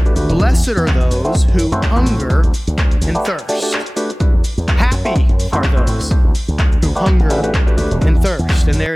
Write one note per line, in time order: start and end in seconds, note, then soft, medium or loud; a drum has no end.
0.05 0.14 A3 medium
0.05 0.14 D4 medium
0.05 0.14 F#4 medium
0.05 0.14 G4 medium
0.05 0.15 B4 loud
0.05 cabasa soft
0.16 0.26 D2 medium
0.16 0.36 A3 medium
0.16 0.36 D4 medium
0.16 0.36 F#4 medium
0.16 0.37 G4 medium
0.16 0.37 B4 medium
0.16 open hi-hat loud
0.16 cabasa medium
0.29 0.46 E1 medium
0.29 closed hi-hat medium
0.29 cabasa soft
0.39 0.53 G3 medium
0.39 0.54 D4 medium
0.39 0.54 E4 medium
0.39 0.54 F#4 medium
0.39 0.54 B4 medium
0.39 kick loud
0.39 closed hi-hat medium
0.39 cabasa soft
0.53 0.61 E2 medium
0.64 open hi-hat loud
0.64 cabasa medium
0.77 1.07 E2 medium
0.77 cabasa soft
0.87 kick medium
0.87 clap loud
0.87 closed hi-hat medium
0.87 cabasa soft
1.01 cabasa soft
1.11 1.21 F#2 medium
1.11 open hi-hat loud
1.11 cabasa medium
1.25 1.36 A3 medium
1.25 1.36 C4 medium
1.25 1.36 E4 medium
1.25 1.36 F#4 medium
1.25 1.36 C5 medium
1.25 cabasa soft
1.35 muted slap bass stroke soft
1.35 kick loud
1.35 closed hi-hat medium
1.35 cabasa soft
1.48 1.65 F#2 medium
1.48 closed hi-hat soft
1.59 open hi-hat loud
1.59 cabasa medium
1.72 1.89 F#2 medium
1.72 1.92 A3 medium
1.72 1.92 C4 medium
1.72 1.92 E4 medium
1.72 1.92 F#4 medium
1.72 1.92 C5 loud
1.72 closed hi-hat medium
1.72 cabasa soft
1.82 kick loud
1.82 clap loud
1.82 closed hi-hat medium
1.82 cabasa soft
1.96 2.04 E2 medium
1.96 2.28 A3 medium
1.96 2.28 C4 medium
1.96 2.28 E4 medium
1.96 2.28 F#4 medium
1.96 2.28 C5 medium
1.96 cabasa soft
2.06 2.20 A2 medium
2.06 open hi-hat loud
2.06 cabasa medium
2.20 2.37 D2 medium
2.20 closed hi-hat medium
2.20 cabasa soft
2.30 2.51 A3 medium
2.30 2.51 D4 medium
2.30 2.51 E4 medium
2.30 2.51 G4 medium
2.30 2.51 C5 medium
2.30 kick loud
2.30 closed hi-hat medium
2.30 cabasa soft
2.44 2.51 D2 medium
2.44 closed hi-hat soft
2.44 cabasa soft
2.54 open hi-hat medium
2.54 cabasa medium
2.67 2.97 D2 medium
2.67 closed hi-hat soft
2.67 cabasa soft
2.78 kick medium
2.78 clap loud
2.78 closed hi-hat medium
2.78 cabasa soft
2.91 closed hi-hat soft
2.91 cabasa soft
3.01 3.11 D2 medium
3.01 open hi-hat loud
3.01 cabasa medium
3.15 3.26 A3 medium
3.15 3.26 D4 medium
3.15 3.26 F#4 medium
3.15 3.26 G4 medium
3.15 3.26 B4 medium
3.15 closed hi-hat soft
3.15 cabasa soft
3.25 clap medium
3.25 closed hi-hat medium
3.25 cabasa soft
3.39 closed hi-hat soft
3.39 cabasa soft
3.49 3.59 A3 medium
3.49 3.59 D4 medium
3.49 3.59 F#4 medium
3.49 3.59 G4 medium
3.49 3.60 D5 medium
3.49 open hi-hat loud
3.49 cabasa medium
3.62 3.82 A3 medium
3.62 3.82 D4 medium
3.62 3.82 F#4 medium
3.62 3.82 G4 medium
3.62 3.82 D5 medium
3.62 closed hi-hat medium
3.62 cabasa soft
3.73 clap loud
3.73 closed hi-hat medium
3.73 cabasa soft
3.86 closed hi-hat soft
3.86 cabasa soft
3.96 4.10 A3 medium
3.96 4.11 D4 medium
3.96 4.11 F#4 medium
3.96 4.11 G4 medium
3.96 4.11 B4 medium
3.96 open hi-hat medium
3.96 cabasa medium
4.10 closed hi-hat medium
4.10 cabasa soft
4.20 4.34 G3 medium
4.20 4.34 D4 medium
4.20 4.35 E4 medium
4.20 4.35 F#4 medium
4.20 4.35 B4 medium
4.20 kick loud
4.20 closed hi-hat medium
4.20 cabasa soft
4.34 4.42 E2 medium
4.44 open hi-hat medium
4.44 cabasa medium
4.58 4.88 E2 medium
4.58 cabasa soft
4.68 kick loud
4.68 clap loud
4.68 closed hi-hat medium
4.68 cabasa soft
4.81 cabasa soft
4.92 5.02 F#2 medium
4.92 open hi-hat loud
4.92 cabasa medium
5.05 5.16 A3 medium
5.05 5.16 C4 medium
5.05 5.16 E4 medium
5.05 5.17 F#4 medium
5.05 5.17 C5 medium
5.05 cabasa soft
5.16 muted slap bass stroke soft
5.16 kick loud
5.16 closed hi-hat medium
5.16 cabasa soft
5.29 5.46 F#2 medium
5.29 closed hi-hat soft
5.40 open hi-hat loud
5.40 cabasa medium
5.52 5.70 F#2 medium
5.52 5.72 A3 medium
5.52 5.72 C4 medium
5.52 5.72 E4 medium
5.52 5.73 F#4 medium
5.52 5.73 C5 loud
5.52 closed hi-hat medium
5.52 cabasa soft
5.63 kick loud
5.63 clap loud
5.63 closed hi-hat medium
5.63 cabasa soft
5.76 5.85 E2 medium
5.76 6.08 A3 medium
5.76 6.08 C4 medium
5.76 6.08 E4 medium
5.76 6.09 F#4 medium
5.76 6.09 C5 medium
5.76 cabasa soft
5.87 6.01 A2 medium
5.87 open hi-hat loud
5.87 cabasa medium
6.01 6.18 D2 medium
6.01 closed hi-hat medium
6.01 cabasa soft
6.11 6.31 A3 medium
6.11 6.32 D4 medium
6.11 6.32 E4 medium
6.11 6.32 G4 medium
6.11 6.32 C5 medium
6.11 kick loud
6.11 closed hi-hat medium
6.11 cabasa soft
6.25 6.32 D2 medium
6.35 open hi-hat loud
6.35 cabasa medium
6.48 6.78 D2 medium
6.48 cabasa soft
6.59 kick loud
6.59 clap loud
6.59 closed hi-hat medium
6.59 cabasa soft
6.72 cabasa soft
6.82 6.92 D2 medium
6.82 open hi-hat loud
6.82 cabasa medium
6.95 7.07 A3 medium
6.95 7.07 D4 medium
6.95 7.07 F#4 medium
6.95 7.07 G4 medium
6.95 7.07 B4 medium
6.95 cabasa soft
7.06 kick loud
7.06 clap medium
7.06 closed hi-hat medium
7.06 cabasa soft
7.20 7.50 A1 medium
7.20 closed hi-hat soft
7.30 7.40 A3 medium
7.30 7.40 D4 medium
7.30 7.40 F#4 medium
7.30 7.40 G4 medium
7.30 7.41 B4 loud
7.30 open hi-hat loud
7.30 cabasa medium
7.43 7.63 A3 medium
7.43 7.63 D4 medium
7.43 7.63 F#4 medium
7.43 7.63 G4 medium
7.43 7.63 B4 medium
7.43 closed hi-hat medium
7.43 cabasa soft
7.54 7.64 D2 medium
7.54 kick loud
7.54 clap loud
7.54 closed hi-hat medium
7.54 cabasa soft
7.67 7.76 A3 medium
7.67 7.76 D4 medium
7.67 7.76 F#4 medium
7.67 7.76 G4 medium
7.67 7.76 B4 loud
7.67 cabasa soft
7.77 7.88 D2 medium
7.77 7.98 A3 medium
7.77 7.98 D4 medium
7.77 7.98 F#4 medium
7.77 7.98 G4 medium
7.77 7.98 B4 medium
7.77 open hi-hat loud
7.77 cabasa medium
7.91 8.08 E1 medium
7.91 closed hi-hat medium
7.91 cabasa soft
8.01 8.15 G3 medium
8.01 8.15 D4 medium
8.01 8.16 E4 medium
8.01 8.16 F#4 medium
8.01 8.16 B4 medium
8.01 kick loud
8.01 closed hi-hat medium
8.01 cabasa soft
8.15 8.23 E2 medium
8.25 open hi-hat loud
8.25 cabasa medium
8.39 8.69 E2 medium
8.39 cabasa soft
8.49 kick loud
8.49 clap loud
8.49 closed hi-hat medium
8.49 cabasa soft
8.63 cabasa soft
8.73 8.83 F#2 medium
8.73 open hi-hat loud
8.73 cabasa medium